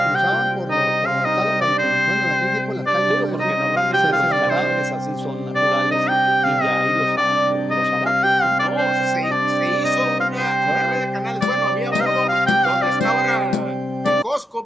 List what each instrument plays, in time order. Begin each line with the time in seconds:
Already playing: pipe organ C3 G3, lute F4, shawm F5
0.14 lute G4, shawm G5
0.32 lute F4
0.69 lute D#4, shawm D#5
0.87 lute D#4
1.06 lute F4, shawm F5
1.25 lute D#4, shawm D#5
1.42 lute D#4
1.61 lute D4, shawm D5
1.79 lute C4, shawm C5
2.86 pipe organ C3 G3, lute D4, shawm D5
3.34 lute F4
3.40 lute D#4, shawm D#5
3.76 lute F4, shawm F5
3.93 lute G4, shawm G5
4.13 lute F4, shawm F5
4.30 lute D4, shawm D5
4.47 lute C4, shawm C5
4.70 lute C4
5.55 lute D4, shawm D5
5.92 lute D#4, shawm D#5
6.08 lute G4, shawm G5
6.28 lute G4
6.44 shawm F5
6.62 lute D#4, shawm D#5
7.00 lute D#4
7.17 pipe organ C3 G3, lute D4, shawm D5
7.35 lute D4
7.69 lute D#4, shawm D#5
7.86 lute D#4
8.05 lute F4, shawm F5
8.24 lute G4, shawm G5
8.42 lute F4, shawm F5
8.59 lute D4, shawm D5
8.78 lute C4, shawm C5
9.01 lute C4
9.24 shawm D#5
9.30 lute D4, shawm D5
9.66 lute D4
9.83 lute D#4, shawm D#5
10.02 lute D#4
10.19 lute F4, shawm F5
10.37 lute C4, shawm C5
11.41 pipe organ C3 G3, lute D4, shawm D5, fiddle D5, riq
11.61 fiddle D5
11.93 lute D#4, shawm D#5, fiddle D#5, riq
12.01 shawm F5
12.07 lute D#4, shawm D#5, fiddle D#5
12.29 lute F4, shawm F5, fiddle F5
12.47 lute G4, shawm G5, fiddle G5, riq
12.64 lute F4, fiddle F5, shawm F5
12.81 lute D4, fiddle D5, shawm D5
13.00 lute C4, fiddle C5, shawm C5, riq
13.06 fiddle A#4
13.14 fiddle C5
13.21 lute C4
13.53 riq
14.05 lute D4, fiddle D5, shawm D5, riq